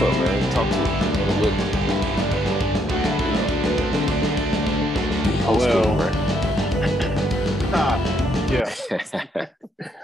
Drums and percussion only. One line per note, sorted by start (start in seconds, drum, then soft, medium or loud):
0.12 snare loud
0.26 kick loud
0.26 crash medium
0.41 snare loud
0.56 kick loud
0.56 crash medium
0.71 snare loud
0.85 kick medium
0.85 crash soft
1.01 snare loud
1.15 kick loud
1.15 crash medium
1.29 snare loud
1.44 kick loud
1.44 crash medium
1.59 snare loud
1.73 kick loud
1.73 crash medium
1.89 snare loud
2.02 kick loud
2.02 crash medium
2.18 snare loud
2.31 kick loud
2.31 crash medium
2.46 snare loud
2.61 kick loud
2.61 crash medium
2.75 snare loud
2.89 kick loud
2.89 crash medium
3.04 snare loud
3.19 kick loud
3.19 crash medium
3.35 snare loud
3.49 kick loud
3.49 crash medium
3.64 snare loud
3.78 kick loud
3.78 crash medium
3.93 snare loud
4.08 kick loud
4.08 crash medium
4.23 snare loud
4.37 kick medium
4.37 crash medium
4.53 snare loud
4.67 kick loud
4.67 snare medium
4.96 kick loud
4.96 snare medium
5.11 snare medium
5.24 kick loud
5.24 crash loud
5.40 snare loud
5.54 kick loud
5.54 open hi-hat medium
5.70 snare loud
5.83 kick loud
5.83 open hi-hat medium
5.99 snare loud
6.13 kick loud
6.13 open hi-hat medium
6.28 snare loud
6.42 kick loud
6.42 open hi-hat medium
6.58 snare loud
6.71 kick loud
6.71 open hi-hat medium
6.86 snare loud
7.02 kick loud
7.02 open hi-hat medium
7.17 snare medium
7.31 kick loud
7.31 open hi-hat medium
7.46 snare loud
7.60 kick loud
7.60 open hi-hat medium
7.76 snare loud
7.90 kick loud
7.90 open hi-hat medium
8.05 snare loud
8.19 kick loud
8.19 open hi-hat medium
8.34 snare loud
8.48 kick loud
8.48 open hi-hat medium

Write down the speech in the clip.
up, man? Talk to us. Like what? You know, you the post Well, king, right? ha, yeah.